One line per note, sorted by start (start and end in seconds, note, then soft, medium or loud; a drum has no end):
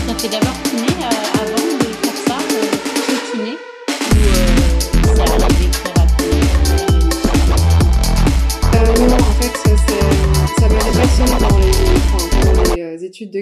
0.00 0.15 E4 medium
0.00 3.19 E4 medium
0.00 3.19 A4 medium
0.00 3.19 D5 medium
0.00 3.19 G5 medium
0.00 riser medium
0.08 closed hi-hat medium
0.08 tambourine soft
0.19 closed hi-hat medium
0.19 open hi-hat loud
0.19 tambourine medium
0.32 closed hi-hat soft
0.32 tambourine soft
0.42 kick loud
0.42 snare medium
0.42 closed hi-hat medium
0.42 tambourine soft
0.55 closed hi-hat soft
0.55 tambourine soft
0.65 snare medium
0.65 closed hi-hat medium
0.65 open hi-hat loud
0.65 tambourine medium
0.77 snare soft
0.77 closed hi-hat soft
0.77 tambourine soft
0.88 kick loud
0.88 snare loud
0.88 snare medium
0.88 closed hi-hat medium
0.88 tambourine soft
1.01 closed hi-hat soft
1.01 tambourine soft
1.11 snare loud
1.11 snare medium
1.11 closed hi-hat medium
1.11 open hi-hat loud
1.11 tambourine medium
1.24 snare loud
1.24 closed hi-hat soft
1.24 closed hi-hat medium
1.24 tambourine soft
1.34 1.42 A4 medium
1.34 kick loud
1.34 snare medium
1.34 closed hi-hat medium
1.34 tambourine soft
1.47 1.54 A4 medium
1.47 closed hi-hat soft
1.47 tambourine soft
1.57 snare medium
1.57 closed hi-hat medium
1.57 open hi-hat loud
1.57 tambourine medium
1.70 closed hi-hat soft
1.70 tambourine soft
1.80 kick loud
1.80 snare loud
1.80 snare medium
1.80 closed hi-hat medium
1.80 tambourine soft
1.93 closed hi-hat medium
1.93 tambourine soft
2.04 snare medium
2.04 closed hi-hat medium
2.04 open hi-hat loud
2.04 tambourine medium
2.16 closed hi-hat soft
2.16 tambourine soft
2.27 kick loud
2.27 snare loud
2.27 closed hi-hat medium
2.27 tambourine soft
2.39 snare medium
2.39 closed hi-hat medium
2.39 tambourine soft
2.50 2.62 A4 medium
2.50 snare medium
2.50 closed hi-hat medium
2.50 open hi-hat loud
2.50 tambourine medium
2.62 snare medium
2.62 closed hi-hat soft
2.62 tambourine soft
2.72 kick loud
2.72 snare loud
2.72 snare medium
2.72 closed hi-hat medium
2.72 tambourine soft
2.85 snare medium
2.85 closed hi-hat soft
2.85 tambourine soft
2.96 snare medium
2.96 snare loud
2.96 closed hi-hat medium
2.96 open hi-hat loud
2.96 tambourine medium
3.01 snare medium
3.01 closed hi-hat medium
3.08 snare medium
3.08 closed hi-hat soft
3.08 closed hi-hat medium
3.08 tambourine soft
3.13 snare medium
3.13 closed hi-hat medium
3.88 snare medium
4.01 snare medium
4.11 4.45 E1 medium
4.11 12.76 E4 medium
4.11 kick loud
4.11 closed hi-hat medium
4.11 tambourine soft
4.11 crash loud
4.24 closed hi-hat medium
4.24 tambourine soft
4.34 closed hi-hat medium
4.34 open hi-hat loud
4.34 tambourine medium
4.42 12.76 A4 medium
4.46 4.68 E1 loud
4.46 snare soft
4.46 closed hi-hat soft
4.46 tambourine soft
4.57 kick loud
4.57 snare loud
4.57 closed hi-hat medium
4.57 tambourine soft
4.70 closed hi-hat medium
4.70 tambourine soft
4.80 closed hi-hat medium
4.80 open hi-hat loud
4.80 tambourine medium
4.93 5.02 E1 loud
4.93 closed hi-hat soft
4.93 tambourine soft
5.04 5.48 E1 loud
5.04 5.12 A4 medium
5.04 kick loud
5.04 closed hi-hat medium
5.04 tambourine soft
5.16 5.23 A4 medium
5.16 closed hi-hat medium
5.16 tambourine soft
5.26 cross-stick medium
5.26 closed hi-hat medium
5.26 open hi-hat loud
5.26 tambourine medium
5.34 9.06 G5 medium
5.39 closed hi-hat soft
5.39 tambourine soft
5.49 5.60 E1 loud
5.49 kick loud
5.49 snare loud
5.49 closed hi-hat medium
5.49 tambourine soft
5.62 closed hi-hat medium
5.62 tambourine soft
5.72 snare loud
5.72 closed hi-hat medium
5.72 open hi-hat loud
5.72 tambourine medium
5.85 cross-stick medium
5.85 closed hi-hat soft
5.85 tambourine soft
5.95 kick loud
5.95 closed hi-hat medium
5.95 tambourine soft
6.09 closed hi-hat medium
6.09 tambourine soft
6.19 6.31 A4 medium
6.19 cross-stick medium
6.19 snare medium
6.19 closed hi-hat medium
6.19 open hi-hat loud
6.19 tambourine medium
6.32 6.76 D2 loud
6.32 closed hi-hat soft
6.32 tambourine soft
6.42 kick loud
6.42 snare loud
6.42 closed hi-hat medium
6.42 tambourine soft
6.54 cross-stick medium
6.54 closed hi-hat soft
6.54 closed hi-hat medium
6.54 tambourine soft
6.65 6.73 G4 medium
6.65 closed hi-hat medium
6.65 open hi-hat loud
6.65 tambourine medium
6.78 6.84 G4 medium
6.78 closed hi-hat soft
6.78 tambourine soft
6.88 7.53 E4 medium
6.88 kick loud
6.88 closed hi-hat medium
6.88 tambourine soft
7.01 closed hi-hat medium
7.01 tambourine soft
7.11 cross-stick medium
7.11 open hi-hat medium
7.11 open hi-hat loud
7.11 tambourine medium
7.24 7.45 E1 loud
7.24 closed hi-hat soft
7.24 tambourine soft
7.34 kick loud
7.34 snare loud
7.34 closed hi-hat medium
7.34 tambourine soft
7.47 7.56 E2 loud
7.47 closed hi-hat medium
7.47 tambourine soft
7.57 7.79 E2 loud
7.57 closed hi-hat medium
7.57 open hi-hat loud
7.57 tambourine medium
7.70 closed hi-hat soft
7.70 tambourine soft
7.80 8.14 E1 loud
7.80 kick loud
7.80 closed hi-hat medium
7.80 tambourine soft
7.93 closed hi-hat medium
7.93 tambourine soft
8.04 closed hi-hat medium
8.04 open hi-hat loud
8.04 tambourine medium
8.16 8.37 E1 loud
8.16 snare soft
8.16 closed hi-hat soft
8.16 tambourine soft
8.27 kick loud
8.27 snare loud
8.27 closed hi-hat medium
8.27 tambourine soft
8.39 closed hi-hat medium
8.39 tambourine soft
8.49 closed hi-hat medium
8.49 open hi-hat loud
8.49 tambourine medium
8.62 8.71 E1 loud
8.62 closed hi-hat soft
8.62 tambourine soft
8.73 9.17 E1 loud
8.73 8.81 A4 medium
8.73 kick loud
8.73 closed hi-hat medium
8.73 closed hi-hat loud
8.73 tambourine soft
8.85 8.92 A4 medium
8.85 closed hi-hat medium
8.85 tambourine soft
8.96 cross-stick medium
8.96 closed hi-hat medium
8.96 open hi-hat loud
8.96 tambourine medium
9.03 12.75 B5 medium
9.09 closed hi-hat soft
9.09 tambourine soft
9.19 9.30 E1 loud
9.19 kick loud
9.19 snare loud
9.19 closed hi-hat medium
9.19 tambourine soft
9.32 closed hi-hat medium
9.32 tambourine soft
9.42 closed hi-hat medium
9.42 open hi-hat loud
9.42 tambourine medium
9.55 cross-stick medium
9.55 closed hi-hat soft
9.55 tambourine soft
9.65 kick loud
9.65 closed hi-hat medium
9.65 tambourine soft
9.78 closed hi-hat medium
9.78 tambourine soft
9.88 10.01 A4 medium
9.88 cross-stick medium
9.88 snare medium
9.88 closed hi-hat medium
9.88 open hi-hat loud
9.88 tambourine medium
10.01 10.45 D2 loud
10.01 closed hi-hat soft
10.01 tambourine soft
10.11 kick loud
10.11 snare loud
10.11 closed hi-hat medium
10.11 tambourine soft
10.24 cross-stick medium
10.24 closed hi-hat soft
10.24 tambourine soft
10.34 closed hi-hat medium
10.34 open hi-hat loud
10.34 tambourine medium
10.47 closed hi-hat soft
10.47 tambourine soft
10.57 kick loud
10.57 closed hi-hat medium
10.57 tambourine soft
10.70 10.91 E1 loud
10.70 closed hi-hat medium
10.70 tambourine soft
10.80 cross-stick medium
10.80 open hi-hat medium
10.80 open hi-hat loud
10.80 tambourine medium
10.93 11.14 E2 loud
10.93 closed hi-hat soft
10.93 tambourine soft
11.03 kick loud
11.03 snare loud
11.03 closed hi-hat medium
11.03 tambourine soft
11.16 11.37 E1 loud
11.16 closed hi-hat medium
11.16 tambourine soft
11.26 closed hi-hat medium
11.26 open hi-hat loud
11.26 tambourine medium
11.39 11.48 G1 medium
11.39 closed hi-hat soft
11.39 tambourine soft
11.50 11.83 E1 loud
11.50 kick loud
11.50 closed hi-hat medium
11.50 tambourine soft
11.62 closed hi-hat medium
11.62 tambourine soft
11.73 closed hi-hat medium
11.73 open hi-hat loud
11.73 tambourine medium
11.85 12.07 E1 loud
11.85 snare soft
11.85 closed hi-hat soft
11.85 tambourine soft
11.95 kick loud
11.95 snare loud
11.95 closed hi-hat medium
11.95 tambourine soft
12.09 closed hi-hat medium
12.09 tambourine soft
12.19 closed hi-hat medium
12.19 open hi-hat loud
12.19 tambourine medium
12.32 12.40 E1 loud
12.32 closed hi-hat soft
12.32 tambourine soft
12.42 12.76 E1 loud
12.42 12.50 A4 medium
12.42 kick loud
12.42 closed hi-hat medium
12.42 tambourine soft
12.55 12.61 A4 medium
12.55 closed hi-hat medium
12.55 tambourine soft
12.65 cross-stick medium
12.65 closed hi-hat medium
12.65 open hi-hat loud
12.65 tambourine medium
12.72 12.76 G5 medium